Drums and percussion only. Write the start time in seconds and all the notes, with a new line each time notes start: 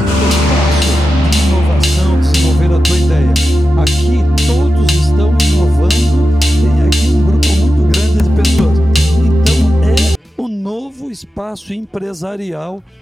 0.31 open hi-hat
0.82 open hi-hat
1.32 open hi-hat
1.83 open hi-hat
2.34 open hi-hat
2.85 open hi-hat
3.36 open hi-hat
3.87 open hi-hat
4.38 open hi-hat
4.89 open hi-hat
5.40 open hi-hat
5.91 open hi-hat
6.42 open hi-hat
6.92 open hi-hat
7.43 open hi-hat
7.94 open hi-hat
8.20 high conga
8.45 open hi-hat
8.58 high conga, low conga
8.96 open hi-hat, low conga
9.46 open hi-hat, low conga
9.61 high conga
9.97 open hi-hat, high conga